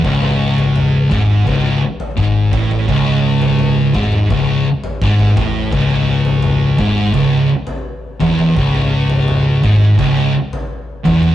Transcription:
<<
  \new Staff \with { instrumentName = "Distorted electric guitar" } { \clef bass \time 4/4 \key cis \minor \tempo 4 = 84 cis,4. gis,8 cis,8 r8 gis,8 a,8 | cis,4. gis,8 cis,8 r8 gis,8 a,8 | cis,4. gis,8 cis,8 r4 e,8 | cis,4. gis,8 cis,8 r4 e,8 | }
  \new Staff \with { instrumentName = "Distorted electric guitar" } { \clef bass \time 4/4 \key cis \minor cis,4. gis,8 cis,8 r8 gis,8 a,8 | cis,4. gis,8 cis,8 r8 gis,8 a,8 | cis,4. gis,8 cis,8 r4 e,8 | cis,4. gis,8 cis,8 r4 e,8 | }
  \new Staff \with { instrumentName = "Picked electric bass" } { \clef bass \time 4/4 \key cis \minor cis,,4. gis,,8 cis,,8 r8 gis,,8 a,,8 | cis,,4. gis,,8 cis,,8 r8 gis,,8 a,,8 | cis,,4. gis,,8 cis,,8 r4 e,,8 | cis,,4. gis,,8 cis,,8 r4 e,,8 | }
  \new DrumStaff \with { instrumentName = "Drums" } \drummode { \time 4/4 <bd tomfh>16 tomfh8 tomfh16 <tomfh toml>8 <bd toml>8 <bd tomfh>8. tomfh16 bd8 <bd tomfh>16 tomfh16 | <bd tomfh>8. tomfh16 tomfh8 <bd toml>16 toml16 <bd tomfh>8. tomfh16 bd16 tomfh16 <bd tomfh toml>8 | <bd tomfh>16 tomfh8 tomfh16 <tomfh toml>8 <bd toml>8 <bd tomfh>8. tomfh16 r8 <bd tomfh>16 tomfh16 | <bd tomfh>16 tomfh8 tomfh16 <tomfh toml>8 <bd toml>8 <bd tomfh>8. tomfh16 r8 <bd tomfh>16 tomfh16 | }
>>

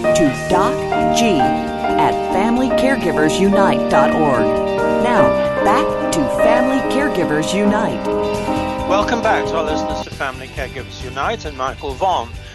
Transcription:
\new Staff \with { instrumentName = "Grand piano" } { \time 12/8 \key aes \lydian \tempo 4. = 49 << { ees''4 f''8 g''8 f''4 ees''4 d''8 ees''4 bes'8 | d''8 c''4 ees''1~ ees''8 | } \\ { ees,8 <g ees'>8 <bes ees'>8 <bes ees'>8 <g ees'>8 <bes ees'>8 bes,8 <g ees'>8 <bes ees'>8 <bes ees'>8 <g ees'>8 <bes ees'>8 | c,8 <aes ees'>8 <c' ees'>8 <c' ees'>8 <aes ees'>8 <c' ees'>8 c,8 <aes ees'>8 <c' ees'>8 <c' ees'>8 <aes ees'>8 <c' ees'>8 | } >> }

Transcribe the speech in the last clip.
to docg at familycaregiversunite.org. Now, back to Family Caregivers Unite. Welcome back to our listeners to Family Caregivers Unite and Micheal Vonn.